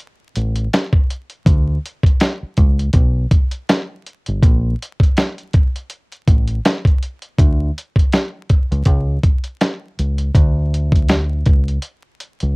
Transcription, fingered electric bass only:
0.36 A1
1.46 D2
2.43 muted fingered electric bass stroke
2.58 C#2
2.94 B1
4.28 G1
4.43 A#1
6.28 A1
7.39 D2
8.72 C#2
8.86 C#2
9.99 C#2
10.35 D2
11.47 C#2
12.43 C#2

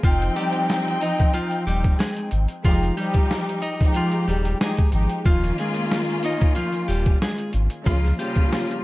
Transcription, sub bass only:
0.04 F1
1.67 D#1
2.32 G#1
2.65 F1
4.28 D#1
4.93 G#1
5.25 D#1
6.89 D#1
7.54 G#1
7.86 C#2

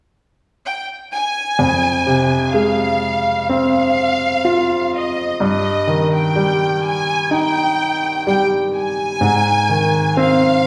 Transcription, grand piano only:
1.59 F2
2.07 C3
2.54 G#3
3.49 C4
4.45 F4
5.40 G2
5.87 D#3
6.35 G3
7.31 D#4
8.27 G3
9.21 G#2
9.69 D#3
10.17 C4

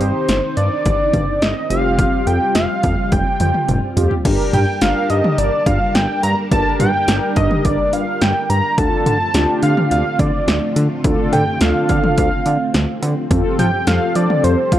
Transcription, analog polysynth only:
Already playing: C4 D#4 G4
1.70 C4 F4 G4
3.97 C4 F4 G4
4.25 D4 G4 A#4
4.82 D4 G4 A#4
6.52 D4 G4 A#4
7.08 D4 G4 A#4
8.78 D4 F4 A4
9.34 D4 F4 G4
11.04 D4 F4 A4
11.61 D4 F4 A4
13.31 C4 F4 A4
13.87 C4 F4 A4

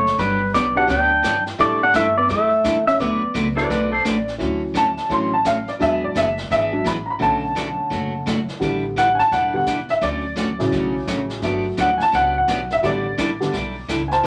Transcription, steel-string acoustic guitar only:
0.19 D3 F#3 B3 D4 G4
0.54 D3 F#3 B3 D4 G4
0.87 D3 F#3 B3 D4 G4
1.23 D3 F#3 B3 D4 G4
1.58 D3 G3 D4 E4 A4
1.93 D3 G3 D4 E4 A4
2.29 D3 G3 D4 E4 A4
2.64 D3 G3 D4 E4 A4
3.00 D3 F#3 A3 D4 F#4 B4
3.34 D3 F#3 A3 D4 F#4 B4
3.70 D3 F#3 A3 D4 F#4 B4
4.05 D3 F#3 A3 D4 F#4 B4
4.39 D3 F#3 A3 C#4 F#4
4.74 D3 F#3 A3 C#4 F#4
5.10 D3 F#3 A3 C#4 F#4
5.45 D3 F#3 A3 C#4 F#4
5.80 E3 B3 D4 G#4
6.15 E3 B3 D4 G#4
6.50 E3 B3 D4 G#4
6.84 E3 B3 D4 G#4
7.19 B2 F#3 A3 D4 F#4
7.55 B2 F#3 A3 D4 F#4
7.90 B2 F#3 A3 D4 F#4
8.26 B2 F#3 A3 D4 F#4
8.61 D3 G3 D4 E4 A4
8.96 D3 G3 D4 E4 A4
9.32 D3 G3 D4 E4 A4
9.67 D3 G3 D4 E4 A4
10.01 D3 F#3 A3 C#4 F#4
10.36 D3 F#3 A3 C#4 F#4
10.71 D3 F#3 A3 C#4 F#4
11.07 D3 F#3 A3 C#4 F#4
11.43 D3 F#3 B3 D4 G4
11.77 D3 F#3 B3 D4 G4
12.12 D3 F#3 B3 D4 G4
12.48 D3 F#3 B3 D4 G4
12.83 D3 G3 D4 E4 A4
13.18 D3 G3 D4 E4 A4
13.52 D3 G3 D4 E4 A4
13.88 D3 G3 D4 E4 A4

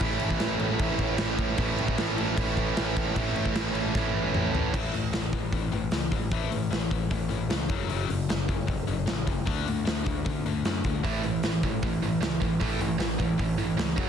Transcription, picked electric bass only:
0.01 A1
0.20 A1
0.40 A1
0.59 A1
0.80 A1
0.99 A1
1.20 A1
1.38 A1
1.58 A1
1.79 A1
2.00 A1
2.19 A1
2.37 A1
2.57 A1
2.78 A1
2.97 A1
3.16 A1
3.35 A1
3.55 A1
3.73 A1
3.95 A1
4.14 A1
4.34 A1
4.53 A1
4.74 A1
4.93 A1
5.12 A1
5.33 A1
5.52 A1
5.72 A1
5.91 C#2
6.12 A1
6.31 A1
6.51 A1
6.71 A1
6.91 A1
7.11 A1
7.30 A1
7.50 C#2
7.69 F#1
7.90 F#1
8.09 F#1
8.28 F#1
8.49 F#1
8.68 F#1
8.87 F#1
9.07 A1
9.27 F#1
9.47 D2
9.68 D2
9.87 D2
10.06 D2
10.26 D2
10.45 D2
10.65 F#2
10.85 D2
11.04 A1
11.24 A1
11.43 A1
11.64 A1
11.83 A1
12.01 A1
12.21 C#2
12.41 A1
12.61 A1
12.81 A1
12.99 A1
13.19 A1
13.39 A1
13.59 A1
13.79 C#2
13.98 F#1

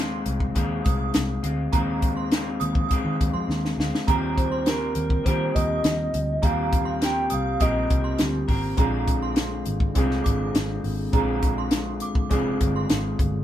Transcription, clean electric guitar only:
Already playing: D#3 G#3
0.00 C4 F4
0.55 D#3 G#3 C4 F4
1.43 G#3 C4 F4
1.72 D#3 G#3 C4 F4
2.32 D#3 G#3 C4 F4
2.91 D#3 G#3 C4 F4
3.79 G#3 C4 F4
4.07 D#3 G3 C4 G4 A#4
4.66 G3 C4 G4 A#4
5.24 D#3 G3 C4 G4
5.28 A#4
6.42 D#3 G3 C4 G4 A#4
7.01 G3 C4 G4 A#4
7.60 D#3 G3 C4 G4 A#4
8.48 C4 G4 A#4
8.77 A#2 D3 G#3 C4
8.81 F4
9.95 A#2 D3 G#3 C4
9.99 F4
11.13 A#2 D3 G#3 C4
11.17 F4
12.30 A#2 D3 G#3 C4
12.34 F4

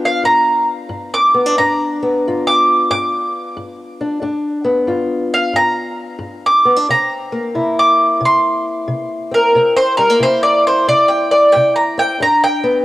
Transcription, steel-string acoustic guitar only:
Already playing: G2 B3 D4 F4
0.23 G2
0.89 G2
1.34 B3
1.46 D4
1.58 G2 D4
2.02 B3
2.27 G2 F4
2.90 G2
3.57 G2
4.01 D4
4.22 G2 D4
4.64 B3
4.87 G2 F4
5.53 G2
6.19 G2
6.65 B3
6.76 D4
6.89 C3 C4
7.32 A#3
7.55 C3 E4
8.21 C3
8.88 C3
9.31 C4
9.55 C3 C4
9.98 G3
10.10 A#3
10.19 C3 E4
10.88 C3
11.56 C3
11.98 C4
12.20 G2 D4
12.63 B3

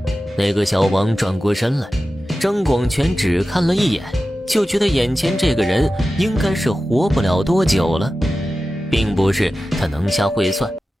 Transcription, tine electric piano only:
Already playing: D#5
0.05 C5
0.73 C5
0.79 F3 G3 D4 A#4
2.66 A#4
3.02 F3 A#3 C4 A4
4.13 C5
5.23 D5
5.61 G5
5.98 D#3 G3 A#3
6.35 D#3 G3 A#3
7.09 D#3 G3 A#3
7.65 D#3 G3 A#3
8.21 D#3 G3 A#3
8.95 F3 A#3 C4 A4
10.06 D5
10.43 A#4

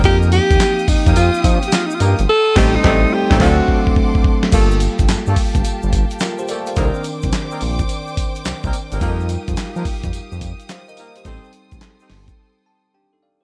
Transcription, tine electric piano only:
0.04 F3 A#3 C4 D#4 G4
2.56 G3 A3 C4 D#4 A4
2.84 G3 A3 C4 D#4 A4
3.30 G3 A3 C4 D#4 A4
3.39 F#3 A3 C4 D4 A4
4.52 G3 A#3 F4 A4
6.21 F4 A#4
6.39 G4 C5
6.49 A4 D5
6.68 C5 F5
6.77 D#3 C4 D4 A4
6.85 A#4
9.00 G3 D#4 F4 A4
9.09 A#4
10.70 C5 F5
10.88 A#4 D#5
11.17 G4 C5
11.25 G3 B3 D#4 A4
11.32 C4
12.66 A5
12.94 D4 G4 G5
13.13 D#4 A4
13.23 A4 D5 F5

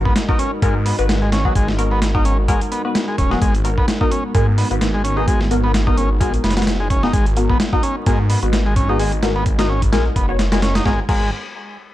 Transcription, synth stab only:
Already playing: B3 F#4 A#4
0.29 B3 F#4 A#4
0.62 B3 F#4 A#4
0.99 B3 F#4 B4
1.45 B3 F#4 G#4
1.78 B3 F#4 A#4
2.15 B3 F#4 A#4
2.48 B3 F#4 A#4
2.85 B3 F#4 B4
3.31 B3 F#4 G#4
3.65 B3 F#4 A#4
4.01 B3 F#4 A#4
4.35 B3 F#4 A#4
4.71 B3 F#4 B4
5.17 B3 F#4 G#4
5.51 B3 F#4 A#4
5.87 B3 F#4 A#4
6.20 B3 F#4 A#4
6.57 B3 F#4 B4
7.03 B3 F#4 G#4
7.37 B3 F#4 A#4
7.73 B3 F#4 A#4
8.07 B3 F#4 A#4
8.43 B3 F#4 B4
8.89 B3 F#4 G#4
9.23 B3 F#4 A#4
9.59 B3 F#4 A#4
9.92 B3 F#4 A#4
10.29 B3 F#4 C#5
10.52 B3 F#4 A#4
10.85 B3 F#4 A#4
11.09 B3 F#4 A#4

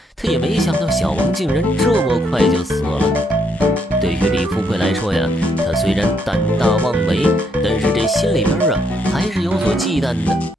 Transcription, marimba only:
0.27 B4
0.73 D5
0.88 E5
1.19 D5
1.48 C5
2.70 A4
3.11 D5 E5
3.30 E5
3.61 D5
3.91 D#5
5.14 B4
5.59 D5
5.74 E5
6.03 D5
6.34 C5
7.54 B4
8.04 E5
8.14 D5
8.24 B4
8.34 C5
8.60 D#5
10.28 G5

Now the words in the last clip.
他也没想到小王竟然这么快就死了。对于李富贵来说呀，他虽然胆大妄为，但是这心里边啊还是有所忌惮的。